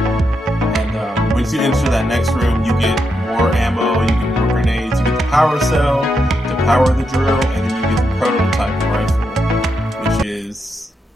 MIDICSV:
0, 0, Header, 1, 8, 480
1, 0, Start_track
1, 0, Tempo, 555556
1, 168, Time_signature, 4, 2, 24, 8
1, 8835, End_track
2, 0, Start_track
2, 0, Title_t, "Supersaw synth"
2, 0, Program_c, 0, 81
2, 0, Note_on_c, 0, 69, 75
2, 0, Note_on_c, 0, 73, 71
2, 0, Note_on_c, 0, 85, 86
2, 2054, Note_off_c, 0, 69, 0
2, 2054, Note_off_c, 0, 73, 0
2, 2089, Note_on_c, 0, 69, 76
2, 2089, Note_on_c, 0, 73, 70
2, 2089, Note_on_c, 0, 78, 72
2, 3734, Note_off_c, 0, 85, 0
2, 3752, Note_off_c, 0, 69, 0
2, 3752, Note_off_c, 0, 73, 0
2, 3752, Note_off_c, 0, 78, 0
2, 3768, Note_on_c, 0, 71, 77
2, 3768, Note_on_c, 0, 75, 72
2, 3768, Note_on_c, 0, 78, 70
2, 3768, Note_on_c, 0, 87, 84
2, 5669, Note_off_c, 0, 71, 0
2, 5669, Note_off_c, 0, 75, 0
2, 5669, Note_off_c, 0, 87, 0
2, 5689, Note_on_c, 0, 85, 82
2, 5690, Note_on_c, 0, 69, 80
2, 5690, Note_on_c, 0, 73, 70
2, 7574, Note_off_c, 0, 78, 0
2, 7590, Note_off_c, 0, 85, 0
2, 7609, Note_on_c, 0, 76, 72
2, 7609, Note_on_c, 0, 85, 83
2, 8778, Note_off_c, 0, 69, 0
2, 8778, Note_off_c, 0, 73, 0
2, 8797, Note_off_c, 0, 76, 0
2, 8797, Note_off_c, 0, 85, 0
2, 8809, Note_on_c, 0, 75, 67
2, 8809, Note_on_c, 0, 83, 80
2, 8835, Note_off_c, 0, 75, 0
2, 8835, Note_off_c, 0, 83, 0
2, 8835, End_track
3, 0, Start_track
3, 0, Title_t, "Clean electric guitar"
3, 0, Program_c, 1, 27
3, 48, Note_on_c, 1, 59, 67
3, 129, Note_off_c, 1, 59, 0
3, 408, Note_on_c, 1, 61, 78
3, 489, Note_off_c, 1, 61, 0
3, 529, Note_on_c, 1, 59, 77
3, 609, Note_off_c, 1, 59, 0
3, 649, Note_on_c, 1, 64, 78
3, 729, Note_off_c, 1, 64, 0
3, 1009, Note_on_c, 1, 64, 77
3, 1089, Note_off_c, 1, 64, 0
3, 1128, Note_on_c, 1, 61, 74
3, 1209, Note_off_c, 1, 61, 0
3, 1489, Note_on_c, 1, 59, 73
3, 1569, Note_off_c, 1, 59, 0
3, 1608, Note_on_c, 1, 64, 77
3, 1689, Note_off_c, 1, 64, 0
3, 1968, Note_on_c, 1, 61, 76
3, 2049, Note_off_c, 1, 61, 0
3, 2328, Note_on_c, 1, 59, 73
3, 2409, Note_off_c, 1, 59, 0
3, 2448, Note_on_c, 1, 57, 74
3, 2529, Note_off_c, 1, 57, 0
3, 2569, Note_on_c, 1, 61, 81
3, 2649, Note_off_c, 1, 61, 0
3, 2929, Note_on_c, 1, 61, 71
3, 3010, Note_off_c, 1, 61, 0
3, 3049, Note_on_c, 1, 59, 71
3, 3129, Note_off_c, 1, 59, 0
3, 3408, Note_on_c, 1, 57, 66
3, 3489, Note_off_c, 1, 57, 0
3, 3529, Note_on_c, 1, 61, 79
3, 3609, Note_off_c, 1, 61, 0
3, 3888, Note_on_c, 1, 59, 71
3, 3969, Note_off_c, 1, 59, 0
3, 4248, Note_on_c, 1, 61, 79
3, 4329, Note_off_c, 1, 61, 0
3, 4368, Note_on_c, 1, 59, 79
3, 4449, Note_off_c, 1, 59, 0
3, 4489, Note_on_c, 1, 63, 83
3, 4569, Note_off_c, 1, 63, 0
3, 4849, Note_on_c, 1, 63, 77
3, 4930, Note_off_c, 1, 63, 0
3, 4969, Note_on_c, 1, 61, 80
3, 5050, Note_off_c, 1, 61, 0
3, 5329, Note_on_c, 1, 59, 72
3, 5410, Note_off_c, 1, 59, 0
3, 5450, Note_on_c, 1, 63, 80
3, 5530, Note_off_c, 1, 63, 0
3, 5810, Note_on_c, 1, 61, 76
3, 5890, Note_off_c, 1, 61, 0
3, 6169, Note_on_c, 1, 59, 72
3, 6250, Note_off_c, 1, 59, 0
3, 6290, Note_on_c, 1, 57, 75
3, 6370, Note_off_c, 1, 57, 0
3, 6409, Note_on_c, 1, 61, 77
3, 6489, Note_off_c, 1, 61, 0
3, 6769, Note_on_c, 1, 61, 70
3, 6849, Note_off_c, 1, 61, 0
3, 6889, Note_on_c, 1, 59, 73
3, 6969, Note_off_c, 1, 59, 0
3, 7249, Note_on_c, 1, 57, 70
3, 7330, Note_off_c, 1, 57, 0
3, 7370, Note_on_c, 1, 61, 76
3, 7450, Note_off_c, 1, 61, 0
3, 7728, Note_on_c, 1, 59, 68
3, 7809, Note_off_c, 1, 59, 0
3, 8089, Note_on_c, 1, 61, 74
3, 8170, Note_off_c, 1, 61, 0
3, 8209, Note_on_c, 1, 59, 83
3, 8289, Note_off_c, 1, 59, 0
3, 8329, Note_on_c, 1, 64, 80
3, 8409, Note_off_c, 1, 64, 0
3, 8690, Note_on_c, 1, 64, 79
3, 8770, Note_off_c, 1, 64, 0
3, 8809, Note_on_c, 1, 61, 74
3, 8835, Note_off_c, 1, 61, 0
3, 8835, End_track
4, 0, Start_track
4, 0, Title_t, "Synth pluck"
4, 0, Program_c, 2, 84
4, 0, Note_on_c, 2, 57, 88
4, 0, Note_on_c, 2, 61, 85
4, 0, Note_on_c, 2, 64, 105
4, 407, Note_off_c, 2, 57, 0
4, 409, Note_off_c, 2, 61, 0
4, 410, Note_off_c, 2, 64, 0
4, 527, Note_on_c, 2, 57, 87
4, 529, Note_on_c, 2, 61, 81
4, 531, Note_on_c, 2, 63, 92
4, 865, Note_off_c, 2, 57, 0
4, 866, Note_off_c, 2, 61, 0
4, 867, Note_off_c, 2, 63, 0
4, 1007, Note_on_c, 2, 57, 88
4, 1009, Note_on_c, 2, 61, 75
4, 1011, Note_on_c, 2, 64, 93
4, 1261, Note_off_c, 2, 57, 0
4, 1261, Note_off_c, 2, 61, 0
4, 1263, Note_off_c, 2, 64, 0
4, 1366, Note_on_c, 2, 57, 90
4, 1369, Note_on_c, 2, 61, 81
4, 1370, Note_on_c, 2, 63, 97
4, 1620, Note_off_c, 2, 57, 0
4, 1622, Note_off_c, 2, 61, 0
4, 1622, Note_off_c, 2, 63, 0
4, 1726, Note_on_c, 2, 57, 82
4, 1729, Note_on_c, 2, 61, 77
4, 1730, Note_on_c, 2, 66, 89
4, 1980, Note_off_c, 2, 57, 0
4, 1981, Note_off_c, 2, 61, 0
4, 1982, Note_off_c, 2, 66, 0
4, 2086, Note_on_c, 2, 57, 88
4, 2089, Note_on_c, 2, 61, 77
4, 2091, Note_on_c, 2, 66, 93
4, 2340, Note_off_c, 2, 57, 0
4, 2342, Note_off_c, 2, 61, 0
4, 2343, Note_off_c, 2, 66, 0
4, 2446, Note_on_c, 2, 57, 88
4, 2449, Note_on_c, 2, 61, 82
4, 2451, Note_on_c, 2, 66, 95
4, 2785, Note_off_c, 2, 57, 0
4, 2786, Note_off_c, 2, 61, 0
4, 2787, Note_off_c, 2, 66, 0
4, 2927, Note_on_c, 2, 57, 86
4, 2929, Note_on_c, 2, 61, 75
4, 2931, Note_on_c, 2, 66, 89
4, 3181, Note_off_c, 2, 57, 0
4, 3182, Note_off_c, 2, 61, 0
4, 3183, Note_off_c, 2, 66, 0
4, 3287, Note_on_c, 2, 57, 86
4, 3290, Note_on_c, 2, 61, 79
4, 3292, Note_on_c, 2, 66, 95
4, 3541, Note_off_c, 2, 57, 0
4, 3542, Note_off_c, 2, 61, 0
4, 3543, Note_off_c, 2, 66, 0
4, 3647, Note_on_c, 2, 57, 84
4, 3649, Note_on_c, 2, 61, 80
4, 3651, Note_on_c, 2, 66, 92
4, 3760, Note_off_c, 2, 66, 0
4, 3766, Note_on_c, 2, 59, 92
4, 3768, Note_off_c, 2, 57, 0
4, 3768, Note_on_c, 2, 63, 84
4, 3769, Note_off_c, 2, 61, 0
4, 3770, Note_on_c, 2, 66, 99
4, 4247, Note_off_c, 2, 59, 0
4, 4248, Note_off_c, 2, 63, 0
4, 4249, Note_off_c, 2, 66, 0
4, 4367, Note_on_c, 2, 59, 87
4, 4369, Note_on_c, 2, 63, 84
4, 4371, Note_on_c, 2, 66, 93
4, 4705, Note_off_c, 2, 59, 0
4, 4706, Note_off_c, 2, 63, 0
4, 4707, Note_off_c, 2, 66, 0
4, 4847, Note_on_c, 2, 59, 89
4, 4849, Note_on_c, 2, 63, 76
4, 4851, Note_on_c, 2, 66, 90
4, 5101, Note_off_c, 2, 59, 0
4, 5102, Note_off_c, 2, 63, 0
4, 5103, Note_off_c, 2, 66, 0
4, 5207, Note_on_c, 2, 59, 90
4, 5209, Note_on_c, 2, 63, 79
4, 5211, Note_on_c, 2, 68, 98
4, 5461, Note_off_c, 2, 59, 0
4, 5462, Note_off_c, 2, 63, 0
4, 5463, Note_off_c, 2, 68, 0
4, 5567, Note_on_c, 2, 59, 86
4, 5569, Note_on_c, 2, 63, 75
4, 5572, Note_on_c, 2, 68, 92
4, 5687, Note_on_c, 2, 57, 97
4, 5688, Note_off_c, 2, 59, 0
4, 5689, Note_off_c, 2, 63, 0
4, 5689, Note_on_c, 2, 61, 83
4, 5690, Note_off_c, 2, 68, 0
4, 5692, Note_on_c, 2, 66, 101
4, 6168, Note_off_c, 2, 57, 0
4, 6169, Note_off_c, 2, 61, 0
4, 6170, Note_off_c, 2, 66, 0
4, 6287, Note_on_c, 2, 57, 91
4, 6289, Note_on_c, 2, 61, 79
4, 6291, Note_on_c, 2, 69, 97
4, 6625, Note_off_c, 2, 57, 0
4, 6626, Note_off_c, 2, 61, 0
4, 6627, Note_off_c, 2, 69, 0
4, 6767, Note_on_c, 2, 57, 84
4, 6769, Note_on_c, 2, 61, 76
4, 6771, Note_on_c, 2, 64, 93
4, 7021, Note_off_c, 2, 57, 0
4, 7022, Note_off_c, 2, 61, 0
4, 7023, Note_off_c, 2, 64, 0
4, 7127, Note_on_c, 2, 57, 88
4, 7129, Note_on_c, 2, 61, 82
4, 7132, Note_on_c, 2, 66, 96
4, 7381, Note_off_c, 2, 57, 0
4, 7382, Note_off_c, 2, 61, 0
4, 7383, Note_off_c, 2, 66, 0
4, 7487, Note_on_c, 2, 57, 81
4, 7489, Note_on_c, 2, 61, 77
4, 7492, Note_on_c, 2, 66, 94
4, 7596, Note_off_c, 2, 57, 0
4, 7598, Note_off_c, 2, 61, 0
4, 7607, Note_on_c, 2, 57, 96
4, 7609, Note_on_c, 2, 61, 82
4, 7610, Note_off_c, 2, 66, 0
4, 7611, Note_on_c, 2, 64, 102
4, 8088, Note_off_c, 2, 57, 0
4, 8089, Note_off_c, 2, 61, 0
4, 8090, Note_off_c, 2, 64, 0
4, 8207, Note_on_c, 2, 57, 87
4, 8209, Note_on_c, 2, 61, 82
4, 8211, Note_on_c, 2, 64, 94
4, 8545, Note_off_c, 2, 57, 0
4, 8546, Note_off_c, 2, 61, 0
4, 8547, Note_off_c, 2, 64, 0
4, 8687, Note_on_c, 2, 57, 85
4, 8690, Note_on_c, 2, 61, 76
4, 8691, Note_on_c, 2, 64, 92
4, 8807, Note_on_c, 2, 59, 94
4, 8808, Note_off_c, 2, 57, 0
4, 8809, Note_off_c, 2, 61, 0
4, 8809, Note_on_c, 2, 63, 84
4, 8810, Note_off_c, 2, 64, 0
4, 8835, Note_off_c, 2, 59, 0
4, 8835, Note_off_c, 2, 63, 0
4, 8835, End_track
5, 0, Start_track
5, 0, Title_t, "Fingered electric bass"
5, 0, Program_c, 3, 33
5, 0, Note_on_c, 3, 33, 99
5, 278, Note_off_c, 3, 33, 0
5, 408, Note_on_c, 3, 33, 102
5, 583, Note_off_c, 3, 33, 0
5, 769, Note_on_c, 3, 45, 94
5, 857, Note_off_c, 3, 45, 0
5, 1009, Note_on_c, 3, 33, 89
5, 1096, Note_off_c, 3, 33, 0
5, 1128, Note_on_c, 3, 45, 104
5, 1303, Note_off_c, 3, 45, 0
5, 1489, Note_on_c, 3, 37, 82
5, 1576, Note_off_c, 3, 37, 0
5, 1848, Note_on_c, 3, 28, 93
5, 2023, Note_off_c, 3, 28, 0
5, 2088, Note_on_c, 3, 30, 105
5, 2263, Note_off_c, 3, 30, 0
5, 2328, Note_on_c, 3, 30, 91
5, 2503, Note_off_c, 3, 30, 0
5, 2689, Note_on_c, 3, 42, 95
5, 2776, Note_off_c, 3, 42, 0
5, 2928, Note_on_c, 3, 40, 91
5, 3016, Note_off_c, 3, 40, 0
5, 3048, Note_on_c, 3, 42, 100
5, 3223, Note_off_c, 3, 42, 0
5, 3408, Note_on_c, 3, 30, 79
5, 3496, Note_off_c, 3, 30, 0
5, 3529, Note_on_c, 3, 33, 94
5, 3704, Note_off_c, 3, 33, 0
5, 3768, Note_on_c, 3, 35, 94
5, 4118, Note_off_c, 3, 35, 0
5, 4249, Note_on_c, 3, 35, 94
5, 4424, Note_off_c, 3, 35, 0
5, 4609, Note_on_c, 3, 47, 98
5, 4697, Note_off_c, 3, 47, 0
5, 4849, Note_on_c, 3, 35, 95
5, 4936, Note_off_c, 3, 35, 0
5, 4968, Note_on_c, 3, 47, 100
5, 5143, Note_off_c, 3, 47, 0
5, 5329, Note_on_c, 3, 37, 92
5, 5417, Note_off_c, 3, 37, 0
5, 5449, Note_on_c, 3, 35, 99
5, 5624, Note_off_c, 3, 35, 0
5, 5689, Note_on_c, 3, 30, 99
5, 6038, Note_off_c, 3, 30, 0
5, 6169, Note_on_c, 3, 30, 92
5, 6344, Note_off_c, 3, 30, 0
5, 6528, Note_on_c, 3, 42, 106
5, 6616, Note_off_c, 3, 42, 0
5, 6768, Note_on_c, 3, 30, 97
5, 6856, Note_off_c, 3, 30, 0
5, 6888, Note_on_c, 3, 42, 97
5, 7063, Note_off_c, 3, 42, 0
5, 7249, Note_on_c, 3, 42, 82
5, 7336, Note_off_c, 3, 42, 0
5, 7369, Note_on_c, 3, 30, 84
5, 7609, Note_off_c, 3, 30, 0
5, 7609, Note_on_c, 3, 33, 95
5, 7958, Note_off_c, 3, 33, 0
5, 8089, Note_on_c, 3, 33, 92
5, 8264, Note_off_c, 3, 33, 0
5, 8449, Note_on_c, 3, 45, 93
5, 8537, Note_off_c, 3, 45, 0
5, 8690, Note_on_c, 3, 33, 85
5, 8777, Note_off_c, 3, 33, 0
5, 8808, Note_on_c, 3, 35, 96
5, 8835, Note_off_c, 3, 35, 0
5, 8835, End_track
6, 0, Start_track
6, 0, Title_t, "Muted clean electric guitar strokes"
6, 289, Note_on_c, 9, 29, 45
6, 375, Note_off_c, 9, 29, 0
6, 769, Note_on_c, 9, 29, 44
6, 855, Note_off_c, 9, 29, 0
6, 1249, Note_on_c, 9, 29, 41
6, 1335, Note_off_c, 9, 29, 0
6, 1729, Note_on_c, 9, 29, 45
6, 1815, Note_off_c, 9, 29, 0
6, 2209, Note_on_c, 9, 29, 44
6, 2295, Note_off_c, 9, 29, 0
6, 2689, Note_on_c, 9, 29, 45
6, 2776, Note_off_c, 9, 29, 0
6, 3169, Note_on_c, 9, 29, 41
6, 3255, Note_off_c, 9, 29, 0
6, 3768, Note_on_c, 9, 29, 43
6, 3855, Note_off_c, 9, 29, 0
6, 4129, Note_on_c, 9, 29, 44
6, 4215, Note_off_c, 9, 29, 0
6, 4609, Note_on_c, 9, 29, 45
6, 4696, Note_off_c, 9, 29, 0
6, 5090, Note_on_c, 9, 29, 42
6, 5176, Note_off_c, 9, 29, 0
6, 5570, Note_on_c, 9, 29, 46
6, 5656, Note_off_c, 9, 29, 0
6, 6050, Note_on_c, 9, 29, 45
6, 6136, Note_off_c, 9, 29, 0
6, 6529, Note_on_c, 9, 29, 43
6, 6615, Note_off_c, 9, 29, 0
6, 7009, Note_on_c, 9, 29, 41
6, 7095, Note_off_c, 9, 29, 0
6, 7609, Note_on_c, 9, 29, 43
6, 7696, Note_off_c, 9, 29, 0
6, 7969, Note_on_c, 9, 29, 45
6, 8056, Note_off_c, 9, 29, 0
6, 8449, Note_on_c, 9, 29, 45
6, 8536, Note_off_c, 9, 29, 0
6, 8835, End_track
7, 0, Start_track
7, 0, Title_t, "Muted fingered electric bass strokes"
7, 2568, Note_on_c, 9, 29, 44
7, 2655, Note_off_c, 9, 29, 0
7, 4489, Note_on_c, 9, 29, 47
7, 4575, Note_off_c, 9, 29, 0
7, 8329, Note_on_c, 9, 29, 45
7, 8415, Note_off_c, 9, 29, 0
7, 8835, End_track
8, 0, Start_track
8, 0, Title_t, "Drums"
8, 168, Note_on_c, 9, 36, 114
8, 255, Note_off_c, 9, 36, 0
8, 649, Note_on_c, 9, 36, 105
8, 652, Note_on_c, 9, 26, 106
8, 735, Note_off_c, 9, 36, 0
8, 738, Note_off_c, 9, 26, 0
8, 1128, Note_on_c, 9, 36, 103
8, 1214, Note_off_c, 9, 36, 0
8, 1609, Note_on_c, 9, 26, 98
8, 1609, Note_on_c, 9, 36, 111
8, 1695, Note_off_c, 9, 26, 0
8, 1695, Note_off_c, 9, 36, 0
8, 2088, Note_on_c, 9, 36, 111
8, 2174, Note_off_c, 9, 36, 0
8, 2568, Note_on_c, 9, 36, 106
8, 2571, Note_on_c, 9, 26, 112
8, 2655, Note_off_c, 9, 36, 0
8, 2657, Note_off_c, 9, 26, 0
8, 3047, Note_on_c, 9, 36, 104
8, 3134, Note_off_c, 9, 36, 0
8, 3529, Note_on_c, 9, 26, 95
8, 3529, Note_on_c, 9, 36, 116
8, 3615, Note_off_c, 9, 26, 0
8, 3615, Note_off_c, 9, 36, 0
8, 4008, Note_on_c, 9, 36, 114
8, 4094, Note_off_c, 9, 36, 0
8, 4488, Note_on_c, 9, 36, 108
8, 4491, Note_on_c, 9, 26, 109
8, 4575, Note_off_c, 9, 36, 0
8, 4578, Note_off_c, 9, 26, 0
8, 4968, Note_on_c, 9, 36, 104
8, 5054, Note_off_c, 9, 36, 0
8, 5449, Note_on_c, 9, 26, 101
8, 5449, Note_on_c, 9, 36, 111
8, 5535, Note_off_c, 9, 26, 0
8, 5535, Note_off_c, 9, 36, 0
8, 5928, Note_on_c, 9, 36, 110
8, 5929, Note_on_c, 9, 42, 73
8, 6014, Note_off_c, 9, 36, 0
8, 6015, Note_off_c, 9, 42, 0
8, 6169, Note_on_c, 9, 42, 57
8, 6255, Note_off_c, 9, 42, 0
8, 6408, Note_on_c, 9, 36, 109
8, 6408, Note_on_c, 9, 42, 69
8, 6411, Note_on_c, 9, 26, 105
8, 6494, Note_off_c, 9, 42, 0
8, 6495, Note_off_c, 9, 36, 0
8, 6498, Note_off_c, 9, 26, 0
8, 6649, Note_on_c, 9, 42, 50
8, 6735, Note_off_c, 9, 42, 0
8, 6888, Note_on_c, 9, 36, 104
8, 6889, Note_on_c, 9, 42, 69
8, 6974, Note_off_c, 9, 36, 0
8, 6975, Note_off_c, 9, 42, 0
8, 7130, Note_on_c, 9, 42, 48
8, 7216, Note_off_c, 9, 42, 0
8, 7369, Note_on_c, 9, 26, 102
8, 7369, Note_on_c, 9, 36, 111
8, 7369, Note_on_c, 9, 42, 71
8, 7455, Note_off_c, 9, 26, 0
8, 7455, Note_off_c, 9, 36, 0
8, 7456, Note_off_c, 9, 42, 0
8, 7607, Note_on_c, 9, 42, 54
8, 7694, Note_off_c, 9, 42, 0
8, 7848, Note_on_c, 9, 36, 115
8, 7849, Note_on_c, 9, 42, 78
8, 7935, Note_off_c, 9, 36, 0
8, 7935, Note_off_c, 9, 42, 0
8, 8089, Note_on_c, 9, 42, 61
8, 8175, Note_off_c, 9, 42, 0
8, 8328, Note_on_c, 9, 42, 71
8, 8329, Note_on_c, 9, 36, 102
8, 8332, Note_on_c, 9, 26, 106
8, 8414, Note_off_c, 9, 42, 0
8, 8415, Note_off_c, 9, 36, 0
8, 8418, Note_off_c, 9, 26, 0
8, 8569, Note_on_c, 9, 42, 49
8, 8656, Note_off_c, 9, 42, 0
8, 8808, Note_on_c, 9, 36, 107
8, 8809, Note_on_c, 9, 42, 68
8, 8835, Note_off_c, 9, 36, 0
8, 8835, Note_off_c, 9, 42, 0
8, 8835, End_track
0, 0, End_of_file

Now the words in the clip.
And um, once you enter that next room, you get more ammo, you get more grenades, you get the power cell to power the drill, and then you get the prototype rifle, which is.